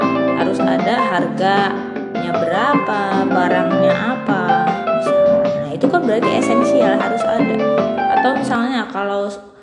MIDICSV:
0, 0, Header, 1, 6, 480
1, 0, Start_track
1, 0, Key_signature, 0, "minor"
1, 0, Tempo, 388098
1, 19, Time_signature, 4, 2, 24, 8
1, 10581, End_track
2, 0, Start_track
2, 0, Title_t, "Cuban tres"
2, 0, Program_c, 0, 25
2, 19, Note_on_c, 0, 72, 89
2, 174, Note_off_c, 0, 72, 0
2, 184, Note_on_c, 0, 74, 100
2, 337, Note_off_c, 0, 74, 0
2, 342, Note_on_c, 0, 72, 89
2, 494, Note_off_c, 0, 72, 0
2, 499, Note_on_c, 0, 71, 84
2, 732, Note_off_c, 0, 71, 0
2, 735, Note_on_c, 0, 76, 94
2, 970, Note_off_c, 0, 76, 0
2, 978, Note_on_c, 0, 77, 92
2, 1211, Note_off_c, 0, 77, 0
2, 1219, Note_on_c, 0, 72, 98
2, 1363, Note_off_c, 0, 72, 0
2, 2659, Note_on_c, 0, 77, 90
2, 2891, Note_off_c, 0, 77, 0
2, 2896, Note_on_c, 0, 76, 88
2, 3128, Note_off_c, 0, 76, 0
2, 3133, Note_on_c, 0, 74, 82
2, 3369, Note_off_c, 0, 74, 0
2, 3375, Note_on_c, 0, 72, 84
2, 4048, Note_off_c, 0, 72, 0
2, 4092, Note_on_c, 0, 77, 104
2, 4328, Note_off_c, 0, 77, 0
2, 4334, Note_on_c, 0, 76, 81
2, 4569, Note_off_c, 0, 76, 0
2, 4581, Note_on_c, 0, 74, 93
2, 4813, Note_off_c, 0, 74, 0
2, 4820, Note_on_c, 0, 72, 91
2, 5490, Note_off_c, 0, 72, 0
2, 5544, Note_on_c, 0, 79, 107
2, 5774, Note_off_c, 0, 79, 0
2, 5785, Note_on_c, 0, 77, 89
2, 6014, Note_off_c, 0, 77, 0
2, 6023, Note_on_c, 0, 76, 95
2, 6253, Note_off_c, 0, 76, 0
2, 6263, Note_on_c, 0, 74, 83
2, 6930, Note_off_c, 0, 74, 0
2, 7707, Note_on_c, 0, 72, 77
2, 7935, Note_off_c, 0, 72, 0
2, 7945, Note_on_c, 0, 73, 99
2, 8174, Note_off_c, 0, 73, 0
2, 8184, Note_on_c, 0, 74, 82
2, 8413, Note_off_c, 0, 74, 0
2, 8424, Note_on_c, 0, 76, 84
2, 8653, Note_off_c, 0, 76, 0
2, 8663, Note_on_c, 0, 77, 105
2, 8892, Note_off_c, 0, 77, 0
2, 8908, Note_on_c, 0, 76, 93
2, 9135, Note_off_c, 0, 76, 0
2, 9153, Note_on_c, 0, 72, 76
2, 9377, Note_off_c, 0, 72, 0
2, 9389, Note_on_c, 0, 74, 92
2, 9615, Note_off_c, 0, 74, 0
2, 9621, Note_on_c, 0, 76, 87
2, 9851, Note_off_c, 0, 76, 0
2, 9865, Note_on_c, 0, 79, 95
2, 10093, Note_off_c, 0, 79, 0
2, 10101, Note_on_c, 0, 81, 110
2, 10331, Note_off_c, 0, 81, 0
2, 10338, Note_on_c, 0, 78, 91
2, 10569, Note_off_c, 0, 78, 0
2, 10581, End_track
3, 0, Start_track
3, 0, Title_t, "Steel-string acoustic guitar"
3, 0, Program_c, 1, 25
3, 0, Note_on_c, 1, 52, 79
3, 13, Note_on_c, 1, 55, 77
3, 18, Note_on_c, 1, 60, 74
3, 29, Note_on_c, 1, 64, 76
3, 711, Note_off_c, 1, 64, 0
3, 719, Note_off_c, 1, 52, 0
3, 724, Note_off_c, 1, 60, 0
3, 726, Note_off_c, 1, 55, 0
3, 726, Note_on_c, 1, 64, 67
3, 738, Note_on_c, 1, 60, 60
3, 753, Note_on_c, 1, 55, 57
3, 963, Note_off_c, 1, 60, 0
3, 963, Note_off_c, 1, 64, 0
3, 966, Note_off_c, 1, 55, 0
3, 1451, Note_on_c, 1, 50, 52
3, 1457, Note_on_c, 1, 57, 53
3, 1466, Note_on_c, 1, 60, 58
3, 1474, Note_on_c, 1, 65, 61
3, 1921, Note_off_c, 1, 57, 0
3, 1925, Note_off_c, 1, 50, 0
3, 1925, Note_on_c, 1, 55, 72
3, 1932, Note_off_c, 1, 60, 0
3, 1936, Note_on_c, 1, 59, 82
3, 1937, Note_off_c, 1, 65, 0
3, 1952, Note_on_c, 1, 65, 80
3, 2638, Note_off_c, 1, 65, 0
3, 2643, Note_off_c, 1, 55, 0
3, 2648, Note_off_c, 1, 59, 0
3, 2653, Note_on_c, 1, 65, 61
3, 2677, Note_on_c, 1, 59, 59
3, 2886, Note_off_c, 1, 65, 0
3, 2898, Note_off_c, 1, 59, 0
3, 3363, Note_on_c, 1, 52, 47
3, 3373, Note_on_c, 1, 55, 50
3, 3386, Note_on_c, 1, 60, 51
3, 3391, Note_on_c, 1, 64, 53
3, 3836, Note_off_c, 1, 52, 0
3, 3846, Note_off_c, 1, 55, 0
3, 3851, Note_on_c, 1, 52, 68
3, 3853, Note_off_c, 1, 60, 0
3, 3855, Note_off_c, 1, 64, 0
3, 3867, Note_on_c, 1, 55, 80
3, 3873, Note_on_c, 1, 60, 78
3, 3877, Note_on_c, 1, 64, 80
3, 4555, Note_off_c, 1, 64, 0
3, 4565, Note_off_c, 1, 52, 0
3, 4565, Note_off_c, 1, 60, 0
3, 4569, Note_on_c, 1, 64, 65
3, 4573, Note_off_c, 1, 55, 0
3, 4580, Note_on_c, 1, 60, 61
3, 4596, Note_on_c, 1, 55, 59
3, 4804, Note_off_c, 1, 64, 0
3, 4810, Note_off_c, 1, 60, 0
3, 4812, Note_off_c, 1, 55, 0
3, 5288, Note_on_c, 1, 50, 45
3, 5302, Note_on_c, 1, 57, 53
3, 5309, Note_on_c, 1, 60, 53
3, 5317, Note_on_c, 1, 65, 52
3, 5757, Note_off_c, 1, 57, 0
3, 5762, Note_on_c, 1, 55, 70
3, 5763, Note_off_c, 1, 50, 0
3, 5773, Note_off_c, 1, 60, 0
3, 5778, Note_off_c, 1, 65, 0
3, 5778, Note_on_c, 1, 59, 77
3, 5792, Note_on_c, 1, 65, 84
3, 6469, Note_off_c, 1, 65, 0
3, 6480, Note_off_c, 1, 55, 0
3, 6484, Note_on_c, 1, 65, 63
3, 6488, Note_off_c, 1, 59, 0
3, 6510, Note_on_c, 1, 59, 60
3, 6721, Note_off_c, 1, 65, 0
3, 6734, Note_off_c, 1, 59, 0
3, 7205, Note_on_c, 1, 52, 54
3, 7209, Note_on_c, 1, 55, 56
3, 7221, Note_on_c, 1, 60, 50
3, 7227, Note_on_c, 1, 64, 58
3, 7661, Note_off_c, 1, 52, 0
3, 7668, Note_off_c, 1, 55, 0
3, 7676, Note_on_c, 1, 52, 76
3, 7681, Note_off_c, 1, 60, 0
3, 7683, Note_on_c, 1, 55, 73
3, 7687, Note_off_c, 1, 64, 0
3, 7696, Note_on_c, 1, 60, 73
3, 7702, Note_on_c, 1, 64, 80
3, 8396, Note_off_c, 1, 52, 0
3, 8398, Note_off_c, 1, 64, 0
3, 8400, Note_off_c, 1, 55, 0
3, 8407, Note_off_c, 1, 60, 0
3, 8413, Note_on_c, 1, 64, 70
3, 8422, Note_on_c, 1, 60, 58
3, 8435, Note_on_c, 1, 55, 60
3, 8645, Note_off_c, 1, 60, 0
3, 8645, Note_off_c, 1, 64, 0
3, 8650, Note_off_c, 1, 55, 0
3, 9122, Note_on_c, 1, 50, 49
3, 9133, Note_on_c, 1, 57, 55
3, 9137, Note_on_c, 1, 60, 54
3, 9149, Note_on_c, 1, 65, 60
3, 9599, Note_off_c, 1, 50, 0
3, 9601, Note_off_c, 1, 57, 0
3, 9605, Note_on_c, 1, 55, 73
3, 9607, Note_off_c, 1, 60, 0
3, 9613, Note_off_c, 1, 65, 0
3, 9622, Note_on_c, 1, 59, 70
3, 9633, Note_on_c, 1, 65, 80
3, 10315, Note_off_c, 1, 65, 0
3, 10320, Note_off_c, 1, 55, 0
3, 10328, Note_off_c, 1, 59, 0
3, 10330, Note_on_c, 1, 65, 64
3, 10354, Note_on_c, 1, 59, 55
3, 10563, Note_off_c, 1, 65, 0
3, 10575, Note_off_c, 1, 59, 0
3, 10581, End_track
4, 0, Start_track
4, 0, Title_t, "Upright bass"
4, 0, Program_c, 2, 32
4, 9, Note_on_c, 2, 33, 95
4, 698, Note_off_c, 2, 33, 0
4, 730, Note_on_c, 2, 31, 89
4, 960, Note_off_c, 2, 31, 0
4, 967, Note_on_c, 2, 38, 91
4, 1084, Note_off_c, 2, 38, 0
4, 1091, Note_on_c, 2, 38, 89
4, 1893, Note_off_c, 2, 38, 0
4, 1935, Note_on_c, 2, 31, 99
4, 2621, Note_off_c, 2, 31, 0
4, 2651, Note_on_c, 2, 31, 94
4, 2883, Note_off_c, 2, 31, 0
4, 2891, Note_on_c, 2, 33, 91
4, 3009, Note_off_c, 2, 33, 0
4, 3017, Note_on_c, 2, 33, 85
4, 3816, Note_off_c, 2, 33, 0
4, 3857, Note_on_c, 2, 33, 96
4, 4542, Note_off_c, 2, 33, 0
4, 4575, Note_on_c, 2, 36, 94
4, 4805, Note_off_c, 2, 36, 0
4, 4819, Note_on_c, 2, 38, 90
4, 4929, Note_off_c, 2, 38, 0
4, 4937, Note_on_c, 2, 38, 88
4, 5735, Note_off_c, 2, 38, 0
4, 5776, Note_on_c, 2, 31, 97
4, 6461, Note_off_c, 2, 31, 0
4, 6497, Note_on_c, 2, 29, 93
4, 6725, Note_off_c, 2, 29, 0
4, 6735, Note_on_c, 2, 33, 101
4, 6846, Note_off_c, 2, 33, 0
4, 6853, Note_on_c, 2, 33, 86
4, 7653, Note_off_c, 2, 33, 0
4, 7692, Note_on_c, 2, 33, 103
4, 8378, Note_off_c, 2, 33, 0
4, 8412, Note_on_c, 2, 31, 104
4, 8642, Note_off_c, 2, 31, 0
4, 8652, Note_on_c, 2, 38, 98
4, 8763, Note_off_c, 2, 38, 0
4, 8770, Note_on_c, 2, 38, 86
4, 9570, Note_off_c, 2, 38, 0
4, 9612, Note_on_c, 2, 31, 98
4, 10297, Note_off_c, 2, 31, 0
4, 10332, Note_on_c, 2, 29, 102
4, 10558, Note_off_c, 2, 29, 0
4, 10581, End_track
5, 0, Start_track
5, 0, Title_t, "Muted steel-string acoustic guitar strokes"
5, 971, Note_on_c, 9, 29, 69
5, 1095, Note_off_c, 9, 29, 0
5, 2896, Note_on_c, 9, 29, 63
5, 3020, Note_off_c, 9, 29, 0
5, 4815, Note_on_c, 9, 29, 58
5, 4939, Note_off_c, 9, 29, 0
5, 6729, Note_on_c, 9, 29, 64
5, 6852, Note_off_c, 9, 29, 0
5, 8650, Note_on_c, 9, 29, 66
5, 8774, Note_off_c, 9, 29, 0
5, 10581, End_track
6, 0, Start_track
6, 0, Title_t, "Drums"
6, 10, Note_on_c, 9, 60, 73
6, 22, Note_on_c, 9, 70, 87
6, 133, Note_off_c, 9, 60, 0
6, 146, Note_off_c, 9, 70, 0
6, 254, Note_on_c, 9, 60, 35
6, 266, Note_on_c, 9, 70, 31
6, 378, Note_off_c, 9, 60, 0
6, 390, Note_off_c, 9, 70, 0
6, 494, Note_on_c, 9, 60, 63
6, 501, Note_on_c, 9, 70, 29
6, 618, Note_off_c, 9, 60, 0
6, 625, Note_off_c, 9, 70, 0
6, 735, Note_on_c, 9, 60, 34
6, 738, Note_on_c, 9, 70, 63
6, 859, Note_off_c, 9, 60, 0
6, 861, Note_off_c, 9, 70, 0
6, 975, Note_on_c, 9, 70, 95
6, 979, Note_on_c, 9, 60, 66
6, 1099, Note_off_c, 9, 70, 0
6, 1103, Note_off_c, 9, 60, 0
6, 1223, Note_on_c, 9, 70, 30
6, 1347, Note_off_c, 9, 70, 0
6, 1459, Note_on_c, 9, 70, 30
6, 1462, Note_on_c, 9, 60, 34
6, 1462, Note_on_c, 9, 61, 79
6, 1582, Note_off_c, 9, 70, 0
6, 1586, Note_off_c, 9, 60, 0
6, 1586, Note_off_c, 9, 61, 0
6, 1696, Note_on_c, 9, 70, 67
6, 1705, Note_on_c, 9, 60, 38
6, 1820, Note_off_c, 9, 70, 0
6, 1829, Note_off_c, 9, 60, 0
6, 1936, Note_on_c, 9, 70, 84
6, 1944, Note_on_c, 9, 60, 73
6, 2060, Note_off_c, 9, 70, 0
6, 2067, Note_off_c, 9, 60, 0
6, 2174, Note_on_c, 9, 70, 29
6, 2187, Note_on_c, 9, 60, 34
6, 2297, Note_off_c, 9, 70, 0
6, 2311, Note_off_c, 9, 60, 0
6, 2418, Note_on_c, 9, 70, 29
6, 2424, Note_on_c, 9, 60, 61
6, 2541, Note_off_c, 9, 70, 0
6, 2548, Note_off_c, 9, 60, 0
6, 2658, Note_on_c, 9, 70, 64
6, 2662, Note_on_c, 9, 60, 32
6, 2781, Note_off_c, 9, 70, 0
6, 2786, Note_off_c, 9, 60, 0
6, 2898, Note_on_c, 9, 60, 65
6, 2899, Note_on_c, 9, 70, 87
6, 3021, Note_off_c, 9, 60, 0
6, 3023, Note_off_c, 9, 70, 0
6, 3140, Note_on_c, 9, 70, 30
6, 3264, Note_off_c, 9, 70, 0
6, 3375, Note_on_c, 9, 70, 27
6, 3381, Note_on_c, 9, 60, 35
6, 3381, Note_on_c, 9, 61, 84
6, 3499, Note_off_c, 9, 70, 0
6, 3505, Note_off_c, 9, 60, 0
6, 3505, Note_off_c, 9, 61, 0
6, 3613, Note_on_c, 9, 60, 35
6, 3619, Note_on_c, 9, 70, 72
6, 3737, Note_off_c, 9, 60, 0
6, 3743, Note_off_c, 9, 70, 0
6, 3850, Note_on_c, 9, 60, 66
6, 3856, Note_on_c, 9, 70, 88
6, 3974, Note_off_c, 9, 60, 0
6, 3980, Note_off_c, 9, 70, 0
6, 4092, Note_on_c, 9, 60, 36
6, 4099, Note_on_c, 9, 70, 30
6, 4216, Note_off_c, 9, 60, 0
6, 4222, Note_off_c, 9, 70, 0
6, 4337, Note_on_c, 9, 60, 57
6, 4341, Note_on_c, 9, 70, 31
6, 4461, Note_off_c, 9, 60, 0
6, 4465, Note_off_c, 9, 70, 0
6, 4578, Note_on_c, 9, 60, 34
6, 4582, Note_on_c, 9, 70, 65
6, 4702, Note_off_c, 9, 60, 0
6, 4706, Note_off_c, 9, 70, 0
6, 4818, Note_on_c, 9, 60, 64
6, 4820, Note_on_c, 9, 70, 97
6, 4942, Note_off_c, 9, 60, 0
6, 4943, Note_off_c, 9, 70, 0
6, 5066, Note_on_c, 9, 70, 31
6, 5190, Note_off_c, 9, 70, 0
6, 5300, Note_on_c, 9, 60, 36
6, 5300, Note_on_c, 9, 61, 84
6, 5303, Note_on_c, 9, 70, 29
6, 5424, Note_off_c, 9, 60, 0
6, 5424, Note_off_c, 9, 61, 0
6, 5427, Note_off_c, 9, 70, 0
6, 5538, Note_on_c, 9, 60, 37
6, 5543, Note_on_c, 9, 70, 70
6, 5661, Note_off_c, 9, 60, 0
6, 5666, Note_off_c, 9, 70, 0
6, 5775, Note_on_c, 9, 60, 74
6, 5780, Note_on_c, 9, 70, 96
6, 5899, Note_off_c, 9, 60, 0
6, 5904, Note_off_c, 9, 70, 0
6, 6020, Note_on_c, 9, 70, 33
6, 6022, Note_on_c, 9, 60, 33
6, 6144, Note_off_c, 9, 70, 0
6, 6146, Note_off_c, 9, 60, 0
6, 6260, Note_on_c, 9, 60, 59
6, 6262, Note_on_c, 9, 70, 26
6, 6384, Note_off_c, 9, 60, 0
6, 6385, Note_off_c, 9, 70, 0
6, 6500, Note_on_c, 9, 60, 33
6, 6500, Note_on_c, 9, 70, 66
6, 6623, Note_off_c, 9, 70, 0
6, 6624, Note_off_c, 9, 60, 0
6, 6739, Note_on_c, 9, 70, 95
6, 6740, Note_on_c, 9, 60, 62
6, 6863, Note_off_c, 9, 70, 0
6, 6864, Note_off_c, 9, 60, 0
6, 6983, Note_on_c, 9, 70, 30
6, 7106, Note_off_c, 9, 70, 0
6, 7220, Note_on_c, 9, 60, 35
6, 7220, Note_on_c, 9, 61, 83
6, 7220, Note_on_c, 9, 70, 31
6, 7343, Note_off_c, 9, 70, 0
6, 7344, Note_off_c, 9, 60, 0
6, 7344, Note_off_c, 9, 61, 0
6, 7454, Note_on_c, 9, 70, 67
6, 7460, Note_on_c, 9, 60, 37
6, 7578, Note_off_c, 9, 70, 0
6, 7584, Note_off_c, 9, 60, 0
6, 7697, Note_on_c, 9, 70, 99
6, 7698, Note_on_c, 9, 60, 67
6, 7821, Note_off_c, 9, 60, 0
6, 7821, Note_off_c, 9, 70, 0
6, 7938, Note_on_c, 9, 60, 32
6, 7942, Note_on_c, 9, 70, 32
6, 8062, Note_off_c, 9, 60, 0
6, 8065, Note_off_c, 9, 70, 0
6, 8177, Note_on_c, 9, 60, 61
6, 8186, Note_on_c, 9, 70, 29
6, 8301, Note_off_c, 9, 60, 0
6, 8309, Note_off_c, 9, 70, 0
6, 8415, Note_on_c, 9, 60, 36
6, 8419, Note_on_c, 9, 70, 68
6, 8539, Note_off_c, 9, 60, 0
6, 8543, Note_off_c, 9, 70, 0
6, 8659, Note_on_c, 9, 60, 68
6, 8662, Note_on_c, 9, 70, 91
6, 8783, Note_off_c, 9, 60, 0
6, 8785, Note_off_c, 9, 70, 0
6, 8906, Note_on_c, 9, 70, 29
6, 9030, Note_off_c, 9, 70, 0
6, 9142, Note_on_c, 9, 60, 38
6, 9142, Note_on_c, 9, 61, 82
6, 9150, Note_on_c, 9, 70, 30
6, 9265, Note_off_c, 9, 60, 0
6, 9265, Note_off_c, 9, 61, 0
6, 9274, Note_off_c, 9, 70, 0
6, 9380, Note_on_c, 9, 60, 37
6, 9382, Note_on_c, 9, 70, 69
6, 9504, Note_off_c, 9, 60, 0
6, 9506, Note_off_c, 9, 70, 0
6, 9619, Note_on_c, 9, 60, 72
6, 9623, Note_on_c, 9, 70, 97
6, 9743, Note_off_c, 9, 60, 0
6, 9747, Note_off_c, 9, 70, 0
6, 9859, Note_on_c, 9, 60, 35
6, 9868, Note_on_c, 9, 70, 30
6, 9983, Note_off_c, 9, 60, 0
6, 9992, Note_off_c, 9, 70, 0
6, 10097, Note_on_c, 9, 60, 58
6, 10104, Note_on_c, 9, 70, 28
6, 10221, Note_off_c, 9, 60, 0
6, 10228, Note_off_c, 9, 70, 0
6, 10336, Note_on_c, 9, 60, 35
6, 10344, Note_on_c, 9, 70, 69
6, 10460, Note_off_c, 9, 60, 0
6, 10468, Note_off_c, 9, 70, 0
6, 10581, End_track
0, 0, End_of_file